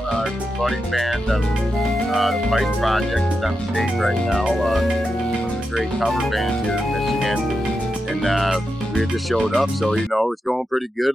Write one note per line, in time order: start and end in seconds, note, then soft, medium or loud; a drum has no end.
0.00 0.20 B3 medium
0.00 0.21 B4 medium
0.00 0.21 D#5 medium
0.11 0.79 C2 loud
0.11 high conga soft
0.11 high timbale medium
0.11 low timbale medium
0.11 short guiro medium
0.11 maracas soft
0.25 0.38 G3 medium
0.25 0.38 G4 medium
0.25 0.38 G5 medium
0.25 high timbale medium
0.25 short guiro medium
0.25 claves medium
0.25 maracas medium
0.40 0.64 G3 medium
0.40 0.64 G4 medium
0.40 0.64 G5 medium
0.40 high conga soft
0.40 long guiro medium
0.40 maracas medium
0.54 high conga soft
0.54 high timbale medium
0.54 maracas soft
0.68 0.81 A#3 medium
0.68 0.81 A#4 medium
0.68 0.82 C5 medium
0.68 high conga medium
0.68 high timbale medium
0.68 low timbale medium
0.68 short guiro medium
0.68 claves medium
0.68 maracas soft
0.83 1.11 F2 medium
0.83 1.07 F3 medium
0.83 1.07 F4 medium
0.83 1.08 F5 medium
0.83 short guiro medium
0.83 maracas medium
0.98 high conga soft
0.98 high timbale medium
0.98 long guiro medium
0.98 maracas medium
1.12 1.26 B1 medium
1.12 1.37 A3 medium
1.12 1.37 A4 medium
1.12 1.37 C#5 medium
1.12 high conga soft
1.12 high timbale medium
1.12 claves medium
1.12 maracas soft
1.26 1.94 A#1 medium
1.26 1.59 D#3 medium
1.26 1.59 B4 medium
1.26 high conga medium
1.26 low timbale medium
1.26 short guiro medium
1.26 maracas soft
1.41 1.66 G#3 medium
1.41 1.66 G#4 medium
1.41 1.66 G#5 medium
1.41 high conga medium
1.41 high timbale medium
1.41 short guiro medium
1.41 maracas medium
1.56 1.71 F3 medium
1.56 1.72 C#5 medium
1.56 high timbale medium
1.56 long guiro medium
1.56 claves medium
1.56 maracas medium
1.71 1.83 G#3 medium
1.71 2.03 G#3 medium
1.71 1.83 G#4 medium
1.71 2.04 F5 medium
1.71 1.84 G#5 medium
1.71 high conga soft
1.71 maracas soft
1.85 1.97 C#4 medium
1.85 1.97 C#5 medium
1.85 1.97 F5 medium
1.85 high conga loud
1.85 high timbale medium
1.85 low timbale medium
1.85 short guiro medium
1.85 maracas soft
1.99 2.40 F2 medium
1.99 2.33 A#3 medium
1.99 2.24 C#4 medium
1.99 2.24 C#5 medium
1.99 2.24 F5 medium
1.99 2.33 F#5 loud
1.99 high conga medium
1.99 high timbale medium
1.99 short guiro medium
1.99 maracas medium
2.14 high conga soft
2.14 high timbale medium
2.14 long guiro medium
2.14 claves medium
2.14 maracas medium
2.29 2.62 G#3 medium
2.29 2.53 C#4 medium
2.29 2.53 C#5 medium
2.29 2.53 F5 medium
2.29 2.62 F5 loud
2.29 maracas soft
2.43 3.10 A#1 medium
2.43 high timbale medium
2.43 low timbale medium
2.43 short guiro medium
2.43 maracas soft
2.58 2.74 D#3 medium
2.58 2.70 G#3 medium
2.58 2.70 G#4 medium
2.58 2.74 C5 medium
2.58 2.70 G#5 medium
2.58 high conga medium
2.58 high timbale medium
2.58 short guiro medium
2.58 claves medium
2.58 maracas medium
2.72 3.56 F3 medium
2.72 2.96 G#3 medium
2.72 2.97 G#4 medium
2.72 3.57 C#5 medium
2.72 2.97 G#5 medium
2.72 high conga soft
2.72 long guiro medium
2.72 maracas medium
2.86 high conga soft
2.86 high timbale medium
2.86 maracas soft
3.00 3.13 C#4 medium
3.00 3.13 C#5 medium
3.00 3.14 F5 medium
3.00 high conga medium
3.00 high timbale medium
3.00 low timbale medium
3.00 short guiro medium
3.00 claves medium
3.00 maracas soft
3.15 3.43 F2 medium
3.15 3.39 G#3 medium
3.15 3.40 G#4 medium
3.15 3.40 G#5 medium
3.15 high conga soft
3.15 short guiro medium
3.15 maracas medium
3.29 high conga soft
3.29 high timbale medium
3.29 long guiro medium
3.29 maracas medium
3.44 3.58 F2 medium
3.44 3.68 C#4 medium
3.44 3.68 C#5 medium
3.44 3.69 F5 medium
3.44 high conga soft
3.44 claves medium
3.44 maracas soft
3.50 low timbale medium
3.59 4.27 F#2 medium
3.59 high conga medium
3.59 short guiro medium
3.59 maracas soft
3.68 low timbale medium
3.73 3.90 C3 medium
3.73 3.86 F#3 medium
3.73 3.86 F#4 medium
3.73 3.86 F#5 medium
3.73 3.90 G#5 medium
3.73 short guiro medium
3.73 maracas medium
3.78 low timbale medium
3.88 4.03 A#2 medium
3.88 4.04 F#5 loud
3.88 high timbale medium
3.88 long guiro medium
3.88 claves medium
3.88 maracas medium
4.02 4.33 A#2 medium
4.02 4.15 F#4 medium
4.02 4.34 F5 medium
4.02 4.15 F#5 medium
4.02 high conga soft
4.02 maracas soft
4.17 4.29 C#4 medium
4.17 4.29 C#5 medium
4.17 high conga loud
4.17 high timbale medium
4.17 low timbale medium
4.17 short guiro medium
4.17 maracas soft
4.31 4.72 C#2 medium
4.31 4.46 F#2 medium
4.31 4.56 F#3 medium
4.31 4.56 F#4 medium
4.31 4.45 D#5 medium
4.31 high conga medium
4.31 high timbale medium
4.31 short guiro medium
4.31 maracas medium
4.46 5.07 F2 medium
4.46 5.07 C#5 medium
4.46 high conga soft
4.46 high timbale medium
4.46 long guiro medium
4.46 claves medium
4.46 maracas medium
4.61 4.85 A#3 medium
4.61 4.85 A#4 medium
4.61 high conga soft
4.61 maracas soft
4.75 5.42 D#2 medium
4.75 high timbale medium
4.75 low timbale medium
4.75 short guiro medium
4.75 maracas soft
4.90 5.02 F#4 medium
4.90 5.02 F#5 medium
4.90 high timbale medium
4.90 short guiro medium
4.90 claves medium
4.90 maracas medium
5.04 5.63 A#2 medium
5.04 5.17 F#3 medium
5.04 5.17 F#4 medium
5.04 5.63 F#5 medium
5.04 high conga soft
5.04 long guiro medium
5.04 maracas medium
5.19 5.43 A#3 medium
5.19 5.43 A#4 medium
5.19 high conga soft
5.19 high timbale medium
5.19 maracas soft
5.33 high conga loud
5.33 high timbale medium
5.33 low timbale medium
5.33 short guiro medium
5.33 claves medium
5.33 maracas soft
5.47 5.88 D2 medium
5.47 5.72 C4 medium
5.47 5.72 C5 medium
5.47 high conga soft
5.47 short guiro medium
5.47 maracas medium
5.62 high conga soft
5.62 high timbale medium
5.62 long guiro medium
5.62 maracas medium
5.76 6.01 F#3 medium
5.76 6.02 F#4 medium
5.76 high conga soft
5.76 high timbale loud
5.76 claves medium
5.76 maracas soft
5.91 6.58 C#2 medium
5.91 high conga medium
5.91 low timbale medium
5.91 short guiro medium
5.91 maracas soft
6.05 6.20 C3 medium
6.05 6.30 A#3 medium
6.05 6.30 A#4 medium
6.05 6.20 A5 loud
6.05 high timbale medium
6.05 short guiro medium
6.05 maracas medium
6.20 6.28 C#3 medium
6.20 6.27 G#5 loud
6.20 high timbale loud
6.20 long guiro medium
6.20 claves medium
6.20 maracas medium
6.35 6.63 A#2 medium
6.35 6.47 F4 medium
6.35 6.47 F5 medium
6.35 6.63 F#5 medium
6.35 high conga soft
6.35 maracas soft
6.49 6.61 A#3 medium
6.49 6.61 A#4 medium
6.49 high conga medium
6.49 high timbale medium
6.49 low timbale medium
6.49 short guiro medium
6.49 maracas soft
6.62 7.03 G#1 medium
6.62 6.83 G#2 medium
6.62 6.88 F3 medium
6.62 6.88 F4 medium
6.62 6.82 F5 medium
6.62 high conga medium
6.62 high timbale medium
6.62 short guiro medium
6.62 maracas medium
6.78 7.39 C#3 medium
6.78 7.40 G#5 loud
6.78 high conga soft
6.78 high timbale medium
6.78 long guiro medium
6.78 claves medium
6.78 maracas medium
6.92 7.17 G#3 medium
6.92 7.17 G#4 medium
6.92 high conga soft
6.92 maracas soft
7.06 7.74 C2 medium
7.06 high timbale medium
7.06 low timbale medium
7.06 short guiro medium
7.06 maracas soft
7.21 7.33 D#4 medium
7.21 7.34 D#5 medium
7.21 high conga medium
7.21 high timbale medium
7.21 short guiro medium
7.21 claves medium
7.21 maracas medium
7.36 7.95 A#2 medium
7.36 7.48 D#3 medium
7.36 7.48 D#4 medium
7.36 7.95 G5 medium
7.36 long guiro medium
7.36 maracas medium
7.50 7.74 G3 medium
7.50 7.74 G4 medium
7.50 high timbale medium
7.50 maracas soft
7.65 high conga loud
7.65 high timbale medium
7.65 low timbale medium
7.65 short guiro medium
7.65 claves medium
7.65 maracas soft
7.79 8.20 B1 medium
7.79 8.03 A3 medium
7.79 8.03 A4 medium
7.79 high conga soft
7.79 short guiro medium
7.79 maracas medium
7.94 high conga soft
7.94 high timbale medium
7.94 long guiro medium
7.94 maracas medium
8.08 8.32 D#3 medium
8.08 8.33 D#4 medium
8.08 high conga soft
8.08 high timbale medium
8.08 claves medium
8.08 maracas soft
8.22 8.90 A#1 loud
8.22 high conga medium
8.22 low timbale medium
8.22 short guiro medium
8.22 maracas soft
8.37 8.61 G#3 medium
8.37 8.62 G#4 medium
8.37 high timbale medium
8.37 short guiro medium
8.37 maracas medium
8.51 high conga soft
8.51 high timbale loud
8.51 claves medium
8.51 maracas medium
8.66 8.78 C#4 medium
8.66 8.79 C#5 medium
8.66 high conga soft
8.66 maracas soft
8.81 8.93 G#3 medium
8.81 8.93 G#4 medium
8.81 high conga medium
8.81 high timbale medium
8.81 low timbale medium
8.81 short guiro medium
8.81 maracas soft
8.95 9.36 F2 medium
8.95 9.19 C#3 medium
8.95 9.19 C#4 medium
8.95 high conga medium
8.95 high timbale medium
8.95 short guiro medium
8.95 maracas medium
9.10 high conga soft
9.10 high timbale loud
9.10 long guiro medium
9.10 claves medium
9.10 maracas medium
9.24 9.48 F3 medium
9.24 9.48 F4 medium
9.24 high conga soft
9.24 maracas soft
9.38 10.06 G2 medium
9.38 high conga soft
9.38 high timbale medium
9.38 low timbale medium
9.38 short guiro medium
9.38 maracas soft
9.53 9.65 C#4 medium
9.53 9.65 C#5 medium
9.53 high timbale medium
9.53 short guiro medium
9.53 claves medium
9.53 maracas medium
9.68 9.80 C#3 medium
9.68 9.80 C#4 medium
9.68 high conga soft
9.68 long guiro medium
9.68 maracas medium
9.83 10.06 F3 medium
9.83 10.06 F4 medium
9.83 high conga soft
9.83 high timbale medium
9.83 maracas soft
9.96 high conga loud
9.96 high timbale medium
9.96 low timbale medium
9.96 short guiro medium
9.96 claves medium
9.96 maracas soft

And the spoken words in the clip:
Our buddy's band, uh, uh, the Pice Project, is on the stage right now. Uh, one of the great cover bands here in Michigan. And, uh, we had just showed up, so you know it's going pretty good.